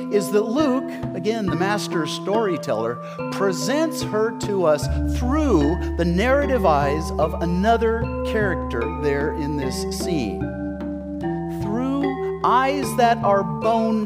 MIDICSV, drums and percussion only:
0, 0, Header, 1, 2, 480
1, 0, Start_track
1, 0, Tempo, 886263
1, 797, Time_signature, 4, 2, 24, 8
1, 1267, Tempo, 837989
1, 2227, Tempo, 801068
1, 8230, End_track
2, 0, Start_track
2, 0, Title_t, "Kendang"
2, 324, Note_on_c, 9, 64, 54
2, 379, Note_off_c, 9, 64, 0
2, 557, Note_on_c, 9, 62, 25
2, 557, Note_on_c, 9, 63, 62
2, 557, Note_on_c, 9, 64, 65
2, 611, Note_off_c, 9, 62, 0
2, 611, Note_off_c, 9, 63, 0
2, 611, Note_off_c, 9, 64, 0
2, 802, Note_on_c, 9, 64, 72
2, 856, Note_off_c, 9, 64, 0
2, 922, Note_on_c, 9, 62, 19
2, 976, Note_off_c, 9, 62, 0
2, 1038, Note_on_c, 9, 63, 55
2, 1092, Note_off_c, 9, 63, 0
2, 1271, Note_on_c, 9, 62, 20
2, 1271, Note_on_c, 9, 63, 61
2, 1328, Note_off_c, 9, 62, 0
2, 1328, Note_off_c, 9, 63, 0
2, 1520, Note_on_c, 9, 62, 21
2, 1577, Note_off_c, 9, 62, 0
2, 1762, Note_on_c, 9, 62, 19
2, 1819, Note_off_c, 9, 62, 0
2, 1878, Note_on_c, 9, 62, 20
2, 1935, Note_off_c, 9, 62, 0
2, 2001, Note_on_c, 9, 62, 21
2, 2058, Note_off_c, 9, 62, 0
2, 2231, Note_on_c, 9, 62, 23
2, 2231, Note_on_c, 9, 64, 59
2, 2291, Note_off_c, 9, 62, 0
2, 2291, Note_off_c, 9, 64, 0
2, 2474, Note_on_c, 9, 62, 24
2, 2474, Note_on_c, 9, 63, 65
2, 2474, Note_on_c, 9, 64, 60
2, 2534, Note_off_c, 9, 62, 0
2, 2534, Note_off_c, 9, 63, 0
2, 2534, Note_off_c, 9, 64, 0
2, 2587, Note_on_c, 9, 62, 23
2, 2647, Note_off_c, 9, 62, 0
2, 2711, Note_on_c, 9, 64, 73
2, 2771, Note_off_c, 9, 64, 0
2, 2946, Note_on_c, 9, 62, 25
2, 3006, Note_off_c, 9, 62, 0
2, 3062, Note_on_c, 9, 62, 25
2, 3122, Note_off_c, 9, 62, 0
2, 3181, Note_on_c, 9, 63, 61
2, 3241, Note_off_c, 9, 63, 0
2, 3431, Note_on_c, 9, 62, 22
2, 3491, Note_off_c, 9, 62, 0
2, 3667, Note_on_c, 9, 63, 56
2, 3727, Note_off_c, 9, 63, 0
2, 3907, Note_on_c, 9, 62, 18
2, 3907, Note_on_c, 9, 64, 62
2, 3967, Note_off_c, 9, 62, 0
2, 3967, Note_off_c, 9, 64, 0
2, 4146, Note_on_c, 9, 64, 64
2, 4206, Note_off_c, 9, 64, 0
2, 4507, Note_on_c, 9, 62, 23
2, 4567, Note_off_c, 9, 62, 0
2, 4624, Note_on_c, 9, 64, 79
2, 4683, Note_off_c, 9, 64, 0
2, 4862, Note_on_c, 9, 62, 25
2, 4862, Note_on_c, 9, 64, 73
2, 4922, Note_off_c, 9, 62, 0
2, 4922, Note_off_c, 9, 64, 0
2, 4986, Note_on_c, 9, 62, 26
2, 5046, Note_off_c, 9, 62, 0
2, 5337, Note_on_c, 9, 62, 20
2, 5337, Note_on_c, 9, 63, 48
2, 5397, Note_off_c, 9, 62, 0
2, 5397, Note_off_c, 9, 63, 0
2, 5815, Note_on_c, 9, 62, 20
2, 5815, Note_on_c, 9, 63, 55
2, 5875, Note_off_c, 9, 62, 0
2, 5875, Note_off_c, 9, 63, 0
2, 6057, Note_on_c, 9, 64, 59
2, 6117, Note_off_c, 9, 64, 0
2, 6295, Note_on_c, 9, 63, 55
2, 6355, Note_off_c, 9, 63, 0
2, 6416, Note_on_c, 9, 62, 20
2, 6476, Note_off_c, 9, 62, 0
2, 6537, Note_on_c, 9, 64, 64
2, 6597, Note_off_c, 9, 64, 0
2, 6775, Note_on_c, 9, 62, 23
2, 6775, Note_on_c, 9, 64, 68
2, 6835, Note_off_c, 9, 62, 0
2, 6835, Note_off_c, 9, 64, 0
2, 6894, Note_on_c, 9, 62, 20
2, 6954, Note_off_c, 9, 62, 0
2, 7019, Note_on_c, 9, 63, 47
2, 7079, Note_off_c, 9, 63, 0
2, 7258, Note_on_c, 9, 62, 20
2, 7318, Note_off_c, 9, 62, 0
2, 7506, Note_on_c, 9, 63, 62
2, 7566, Note_off_c, 9, 63, 0
2, 7740, Note_on_c, 9, 62, 21
2, 7740, Note_on_c, 9, 64, 52
2, 7800, Note_off_c, 9, 62, 0
2, 7800, Note_off_c, 9, 64, 0
2, 7986, Note_on_c, 9, 64, 49
2, 8046, Note_off_c, 9, 64, 0
2, 8230, End_track
0, 0, End_of_file